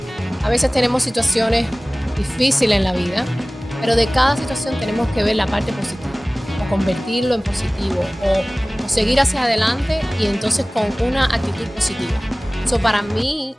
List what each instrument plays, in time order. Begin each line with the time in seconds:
Already playing: tonewheel organ F#3 A3 C#4 E4 G#4, brass ensemble A3 E4 F#4 G#4
0.09 overdriven electric guitar F#4
0.18 detuned saw bass F#2, overdriven electric guitar F#3, ride
0.30 detuned saw bass F#2, snare
0.40 detuned saw bass C#2, tonewheel organ C#3 E3 G#3 B3 D#4, overdriven electric guitar C#3, kick, ride
0.53 overdriven electric guitar E3
0.62 kick, ride
0.74 detuned saw bass C#3, snare
0.84 detuned saw bass C#3, snare, ride
0.96 overdriven electric guitar B2, snare
1.06 ride
1.18 detuned saw bass E2, overdriven electric guitar C#4, ride
1.28 overdriven electric guitar F#3, ride
1.41 snare
1.50 detuned saw bass G#2, overdriven electric guitar E3, kick, ride
1.63 detuned saw bass C#2, overdriven electric guitar E3
1.72 snare, ride
1.85 detuned saw bass C#2
1.93 overdriven electric guitar C#3, ride
2.06 brass ensemble E3 B3 C#4 D#4, snare
2.16 overdriven electric guitar C#3, kick, ride
2.28 overdriven electric guitar E3, snare
2.38 ride
2.51 detuned saw bass C#3, ride
2.60 detuned saw bass C#3, snare, ride
2.73 overdriven electric guitar B2, brass ensemble E3 B3 C#4 D#4, kick
2.82 kick, ride
2.95 detuned saw bass E2, overdriven electric guitar C#4, snare
3.05 overdriven electric guitar F#3, ride
3.17 snare
3.26 detuned saw bass B2, overdriven electric guitar E3, ride
3.39 overdriven electric guitar E3, snare
3.49 ride
3.71 overdriven electric guitar C#3, detuned saw bass C#3, ride
3.83 detuned saw bass C#3, snare
3.93 detuned saw bass C#2, overdriven electric guitar C#3, kick, ride
4.05 overdriven electric guitar E3
4.15 kick, ride
4.27 detuned saw bass C#3, snare
4.37 detuned saw bass C#3, snare, ride
4.50 overdriven electric guitar B2, snare
4.60 ride
4.72 detuned saw bass E2, overdriven electric guitar C#4, ride
4.81 overdriven electric guitar F#3, ride
4.94 snare
5.03 detuned saw bass G#2, overdriven electric guitar E3, kick, ride
5.16 detuned saw bass C#2, overdriven electric guitar E3
5.25 snare, ride
5.38 detuned saw bass C#2
5.48 overdriven electric guitar C#3, snare, ride
5.60 brass ensemble E3 B3 C#4 D#4, snare, ride
5.69 overdriven electric guitar C#3, snare, ride
5.82 overdriven electric guitar E3, snare, ride
5.92 ride
6.04 detuned saw bass C#3, ride
6.13 detuned saw bass C#3, snare, ride
6.26 overdriven electric guitar B2, brass ensemble E3 B3 C#4 D#4, kick
6.36 snare, ride
6.48 detuned saw bass E2, overdriven electric guitar C#4, snare
6.58 detuned saw bass C#3, overdriven electric guitar F#3, kick, ride, swell
6.70 detuned saw bass B1
6.80 overdriven electric guitar E3, snare, ride
6.86 snare, ride
6.92 detuned saw bass C#3, overdriven electric guitar E3, snare, ride
6.97 snare, ride
7.46 detuned saw bass F#1, tonewheel organ F#3 C#4 E4 G#4 A4, overdriven electric guitar F#3, kick, crash, ride, sub drop
7.59 overdriven electric guitar A3
7.68 kick, ride
7.80 detuned saw bass F#2, snare
7.90 detuned saw bass F#2, snare, ride
8.03 overdriven electric guitar E3, snare
8.13 ride
8.25 detuned saw bass A1, overdriven electric guitar F#4, ride
8.34 overdriven electric guitar B3, ride
8.47 snare
8.56 detuned saw bass C#2, overdriven electric guitar A3, kick, ride
8.69 detuned saw bass F#1, overdriven electric guitar A3
8.79 snare, ride
8.91 detuned saw bass F#1
9.01 overdriven electric guitar F#3, ride
9.13 snare
9.22 overdriven electric guitar F#3, kick, ride
9.35 overdriven electric guitar A3, snare
9.45 ride
9.57 detuned saw bass F#2, ride
9.67 detuned saw bass F#2, snare, ride
9.79 overdriven electric guitar E3, kick
9.89 kick, ride
10.01 detuned saw bass A1, overdriven electric guitar F#4, snare
10.11 detuned saw bass F#2, overdriven electric guitar B3, ride
10.23 detuned saw bass E1, snare
10.33 overdriven electric guitar A3, ride
10.45 detuned saw bass F#2, overdriven electric guitar A3, snare
10.55 detuned saw bass F#2, ride
10.77 overdriven electric guitar F#3, ride
10.89 snare
10.99 detuned saw bass F#1, overdriven electric guitar F#3, kick, ride
11.12 overdriven electric guitar A3
11.21 kick, ride
11.34 detuned saw bass F#2, snare
11.43 detuned saw bass F#2, snare, ride
11.56 overdriven electric guitar E3, snare
11.66 ride
11.77 detuned saw bass A1, overdriven electric guitar F#4, ride
11.87 overdriven electric guitar B3, ride
11.99 snare
12.09 detuned saw bass C#2, overdriven electric guitar A3, kick, ride
12.22 detuned saw bass F#1, overdriven electric guitar A3
12.31 snare, ride
12.43 detuned saw bass F#1
12.53 overdriven electric guitar F#3, ride
12.65 snare
12.75 overdriven electric guitar F#3, kick, ride
12.88 overdriven electric guitar A3, snare
12.98 ride
13.10 detuned saw bass F#2, ride
13.19 detuned saw bass F#2, snare, ride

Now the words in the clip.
A veces tenemos situaciones difíciles en la vida, pero de cada situación tenemos que ver la parte positiva o convertirlo en positivo o, seguir hacia adelante y entonces con una actitud positiva. So, para mí,